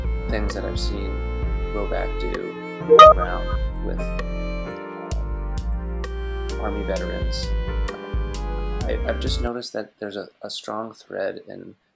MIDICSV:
0, 0, Header, 1, 6, 480
1, 0, Start_track
1, 0, Tempo, 923077
1, 740, Time_signature, 4, 2, 24, 8
1, 4926, End_track
2, 0, Start_track
2, 0, Title_t, "Alto saxophone"
2, 0, Program_c, 0, 65
2, 25, Note_on_c, 0, 69, 82
2, 265, Note_on_c, 0, 65, 89
2, 273, Note_off_c, 0, 69, 0
2, 504, Note_on_c, 0, 69, 103
2, 512, Note_off_c, 0, 65, 0
2, 1467, Note_on_c, 0, 70, 100
2, 1474, Note_off_c, 0, 69, 0
2, 1703, Note_on_c, 0, 72, 103
2, 1711, Note_off_c, 0, 70, 0
2, 1923, Note_off_c, 0, 72, 0
2, 2075, Note_on_c, 0, 75, 94
2, 2184, Note_on_c, 0, 74, 100
2, 2192, Note_off_c, 0, 75, 0
2, 2552, Note_off_c, 0, 74, 0
2, 3143, Note_on_c, 0, 67, 93
2, 3384, Note_on_c, 0, 70, 104
2, 3392, Note_off_c, 0, 67, 0
2, 3625, Note_on_c, 0, 72, 114
2, 3633, Note_off_c, 0, 70, 0
2, 3861, Note_on_c, 0, 71, 94
2, 3869, Note_off_c, 0, 72, 0
2, 4099, Note_off_c, 0, 71, 0
2, 4102, Note_on_c, 0, 67, 90
2, 4345, Note_on_c, 0, 68, 89
2, 4353, Note_off_c, 0, 67, 0
2, 4585, Note_on_c, 0, 70, 93
2, 4593, Note_off_c, 0, 68, 0
2, 4715, Note_on_c, 0, 67, 81
2, 4723, Note_off_c, 0, 70, 0
2, 4819, Note_off_c, 0, 67, 0
2, 4822, Note_on_c, 0, 69, 90
2, 4926, Note_off_c, 0, 69, 0
2, 4926, End_track
3, 0, Start_track
3, 0, Title_t, "Analog synth pad"
3, 0, Program_c, 1, 89
3, 0, Note_on_c, 1, 54, 80
3, 0, Note_on_c, 1, 58, 80
3, 0, Note_on_c, 1, 62, 84
3, 719, Note_off_c, 1, 54, 0
3, 719, Note_off_c, 1, 58, 0
3, 719, Note_off_c, 1, 62, 0
3, 737, Note_on_c, 1, 81, 85
3, 738, Note_on_c, 1, 53, 76
3, 738, Note_on_c, 1, 63, 69
3, 2402, Note_off_c, 1, 53, 0
3, 2402, Note_off_c, 1, 63, 0
3, 2402, Note_off_c, 1, 81, 0
3, 2421, Note_on_c, 1, 53, 84
3, 2421, Note_on_c, 1, 65, 74
3, 2421, Note_on_c, 1, 67, 88
3, 4084, Note_off_c, 1, 67, 0
3, 4098, Note_on_c, 1, 71, 86
3, 4098, Note_on_c, 1, 80, 74
3, 4560, Note_off_c, 1, 53, 0
3, 4560, Note_off_c, 1, 65, 0
3, 4574, Note_off_c, 1, 71, 0
3, 4575, Note_off_c, 1, 80, 0
3, 4578, Note_on_c, 1, 51, 81
3, 4579, Note_on_c, 1, 48, 81
3, 4579, Note_on_c, 1, 58, 68
3, 4579, Note_on_c, 1, 74, 69
3, 4926, Note_off_c, 1, 48, 0
3, 4926, Note_off_c, 1, 51, 0
3, 4926, Note_off_c, 1, 58, 0
3, 4926, Note_off_c, 1, 74, 0
3, 4926, End_track
4, 0, Start_track
4, 0, Title_t, "Grand piano"
4, 0, Program_c, 2, 0
4, 0, Control_c, 2, 64, 127
4, 0, Note_on_c, 2, 46, 64
4, 0, Note_on_c, 2, 58, 62
4, 0, Note_on_c, 2, 60, 66
4, 0, Note_on_c, 2, 62, 61
4, 0, Note_on_c, 2, 70, 79
4, 147, Note_off_c, 2, 46, 0
4, 147, Note_on_c, 2, 46, 69
4, 151, Note_off_c, 2, 58, 0
4, 151, Note_on_c, 2, 58, 65
4, 153, Note_off_c, 2, 60, 0
4, 153, Note_on_c, 2, 60, 63
4, 157, Note_off_c, 2, 62, 0
4, 157, Note_on_c, 2, 62, 63
4, 161, Note_on_c, 2, 69, 74
4, 608, Note_off_c, 2, 46, 0
4, 610, Note_off_c, 2, 58, 0
4, 611, Note_off_c, 2, 60, 0
4, 613, Note_off_c, 2, 62, 0
4, 615, Note_off_c, 2, 69, 0
4, 738, Note_on_c, 2, 53, 67
4, 741, Note_on_c, 2, 60, 64
4, 745, Note_on_c, 2, 63, 66
4, 747, Control_c, 2, 64, 0
4, 748, Note_on_c, 2, 67, 61
4, 751, Note_off_c, 2, 70, 0
4, 752, Note_on_c, 2, 69, 75
4, 838, Control_c, 2, 64, 127
4, 1298, Note_off_c, 2, 53, 0
4, 1300, Note_off_c, 2, 60, 0
4, 1302, Note_off_c, 2, 63, 0
4, 1303, Note_off_c, 2, 67, 0
4, 1305, Note_off_c, 2, 69, 0
4, 1456, Note_on_c, 2, 53, 70
4, 1460, Note_on_c, 2, 60, 62
4, 1463, Note_on_c, 2, 63, 63
4, 1466, Note_on_c, 2, 67, 64
4, 1471, Note_on_c, 2, 70, 58
4, 1502, Note_off_c, 2, 70, 0
4, 1505, Note_on_c, 2, 72, 75
4, 1921, Note_off_c, 2, 53, 0
4, 1923, Note_off_c, 2, 60, 0
4, 1924, Note_off_c, 2, 63, 0
4, 1926, Note_off_c, 2, 67, 0
4, 1945, Note_off_c, 2, 72, 0
4, 2066, Note_on_c, 2, 53, 70
4, 2071, Note_on_c, 2, 60, 63
4, 2073, Note_on_c, 2, 63, 69
4, 2078, Note_on_c, 2, 67, 66
4, 2081, Note_on_c, 2, 69, 79
4, 2415, Note_on_c, 2, 55, 80
4, 2418, Note_off_c, 2, 53, 0
4, 2419, Note_off_c, 2, 69, 0
4, 2419, Note_on_c, 2, 62, 70
4, 2421, Note_off_c, 2, 60, 0
4, 2422, Note_off_c, 2, 63, 0
4, 2423, Note_on_c, 2, 65, 72
4, 2424, Note_off_c, 2, 67, 0
4, 2427, Control_c, 2, 64, 0
4, 2427, Note_on_c, 2, 69, 76
4, 2431, Note_on_c, 2, 70, 86
4, 2531, Control_c, 2, 64, 127
4, 3190, Note_off_c, 2, 55, 0
4, 3192, Note_off_c, 2, 62, 0
4, 3194, Note_off_c, 2, 65, 0
4, 3195, Note_off_c, 2, 69, 0
4, 3197, Note_off_c, 2, 70, 0
4, 3376, Note_on_c, 2, 55, 70
4, 3380, Note_on_c, 2, 62, 63
4, 3384, Note_on_c, 2, 65, 60
4, 3388, Note_on_c, 2, 67, 60
4, 3391, Note_on_c, 2, 70, 79
4, 3841, Note_off_c, 2, 55, 0
4, 3843, Note_off_c, 2, 62, 0
4, 3844, Note_off_c, 2, 65, 0
4, 3847, Note_off_c, 2, 67, 0
4, 3848, Note_off_c, 2, 70, 0
4, 3984, Note_on_c, 2, 55, 74
4, 3989, Note_on_c, 2, 62, 65
4, 3992, Note_on_c, 2, 65, 69
4, 3996, Note_on_c, 2, 69, 69
4, 3999, Note_on_c, 2, 70, 80
4, 4086, Note_off_c, 2, 55, 0
4, 4090, Note_off_c, 2, 62, 0
4, 4093, Note_off_c, 2, 65, 0
4, 4093, Note_on_c, 2, 55, 77
4, 4098, Note_on_c, 2, 62, 68
4, 4101, Note_on_c, 2, 65, 71
4, 4104, Note_off_c, 2, 69, 0
4, 4105, Note_off_c, 2, 70, 0
4, 4105, Note_on_c, 2, 56, 68
4, 4106, Control_c, 2, 64, 0
4, 4108, Note_on_c, 2, 71, 83
4, 4208, Control_c, 2, 64, 127
4, 4489, Note_off_c, 2, 55, 0
4, 4491, Note_off_c, 2, 62, 0
4, 4492, Note_off_c, 2, 65, 0
4, 4494, Note_off_c, 2, 56, 0
4, 4496, Note_off_c, 2, 71, 0
4, 4574, Note_on_c, 2, 48, 68
4, 4578, Note_on_c, 2, 60, 63
4, 4581, Note_on_c, 2, 62, 60
4, 4585, Note_on_c, 2, 63, 62
4, 4587, Control_c, 2, 64, 0
4, 4588, Note_on_c, 2, 58, 82
4, 4668, Control_c, 2, 64, 127
4, 4926, Note_off_c, 2, 48, 0
4, 4926, Note_off_c, 2, 58, 0
4, 4926, Note_off_c, 2, 60, 0
4, 4926, Note_off_c, 2, 62, 0
4, 4926, Note_off_c, 2, 63, 0
4, 4926, End_track
5, 0, Start_track
5, 0, Title_t, "808-style bass"
5, 0, Program_c, 3, 38
5, 0, Note_on_c, 3, 34, 93
5, 372, Note_off_c, 3, 34, 0
5, 389, Note_on_c, 3, 34, 99
5, 726, Note_off_c, 3, 34, 0
5, 740, Note_on_c, 3, 29, 110
5, 1201, Note_off_c, 3, 29, 0
5, 1590, Note_on_c, 3, 29, 98
5, 1820, Note_off_c, 3, 29, 0
5, 1832, Note_on_c, 3, 29, 93
5, 2401, Note_off_c, 3, 29, 0
5, 2660, Note_on_c, 3, 31, 110
5, 2891, Note_off_c, 3, 31, 0
5, 2898, Note_on_c, 3, 34, 100
5, 3728, Note_off_c, 3, 34, 0
5, 3753, Note_on_c, 3, 31, 94
5, 4088, Note_off_c, 3, 31, 0
5, 4230, Note_on_c, 3, 31, 103
5, 4566, Note_off_c, 3, 31, 0
5, 4581, Note_on_c, 3, 36, 112
5, 4811, Note_off_c, 3, 36, 0
5, 4817, Note_on_c, 3, 39, 96
5, 4926, Note_off_c, 3, 39, 0
5, 4926, End_track
6, 0, Start_track
6, 0, Title_t, "Drums"
6, 21, Note_on_c, 9, 36, 90
6, 73, Note_off_c, 9, 36, 0
6, 150, Note_on_c, 9, 36, 94
6, 202, Note_off_c, 9, 36, 0
6, 259, Note_on_c, 9, 37, 107
6, 311, Note_off_c, 9, 37, 0
6, 388, Note_on_c, 9, 36, 83
6, 440, Note_off_c, 9, 36, 0
6, 739, Note_on_c, 9, 36, 103
6, 791, Note_off_c, 9, 36, 0
6, 1219, Note_on_c, 9, 37, 106
6, 1271, Note_off_c, 9, 37, 0
6, 1589, Note_on_c, 9, 36, 97
6, 1641, Note_off_c, 9, 36, 0
6, 1832, Note_on_c, 9, 36, 88
6, 1884, Note_off_c, 9, 36, 0
6, 2179, Note_on_c, 9, 37, 111
6, 2231, Note_off_c, 9, 37, 0
6, 2659, Note_on_c, 9, 42, 66
6, 2660, Note_on_c, 9, 36, 99
6, 2711, Note_off_c, 9, 42, 0
6, 2712, Note_off_c, 9, 36, 0
6, 2897, Note_on_c, 9, 36, 86
6, 2900, Note_on_c, 9, 42, 57
6, 2949, Note_off_c, 9, 36, 0
6, 2952, Note_off_c, 9, 42, 0
6, 3141, Note_on_c, 9, 37, 100
6, 3141, Note_on_c, 9, 42, 63
6, 3193, Note_off_c, 9, 37, 0
6, 3193, Note_off_c, 9, 42, 0
6, 3377, Note_on_c, 9, 42, 66
6, 3429, Note_off_c, 9, 42, 0
6, 3621, Note_on_c, 9, 42, 63
6, 3673, Note_off_c, 9, 42, 0
6, 3752, Note_on_c, 9, 36, 89
6, 3804, Note_off_c, 9, 36, 0
6, 3862, Note_on_c, 9, 36, 91
6, 3864, Note_on_c, 9, 42, 61
6, 3914, Note_off_c, 9, 36, 0
6, 3916, Note_off_c, 9, 42, 0
6, 3990, Note_on_c, 9, 36, 95
6, 4042, Note_off_c, 9, 36, 0
6, 4098, Note_on_c, 9, 42, 64
6, 4101, Note_on_c, 9, 37, 110
6, 4150, Note_off_c, 9, 42, 0
6, 4153, Note_off_c, 9, 37, 0
6, 4229, Note_on_c, 9, 36, 85
6, 4281, Note_off_c, 9, 36, 0
6, 4339, Note_on_c, 9, 42, 75
6, 4391, Note_off_c, 9, 42, 0
6, 4580, Note_on_c, 9, 36, 100
6, 4581, Note_on_c, 9, 42, 67
6, 4632, Note_off_c, 9, 36, 0
6, 4633, Note_off_c, 9, 42, 0
6, 4817, Note_on_c, 9, 36, 90
6, 4820, Note_on_c, 9, 42, 52
6, 4869, Note_off_c, 9, 36, 0
6, 4872, Note_off_c, 9, 42, 0
6, 4926, End_track
0, 0, End_of_file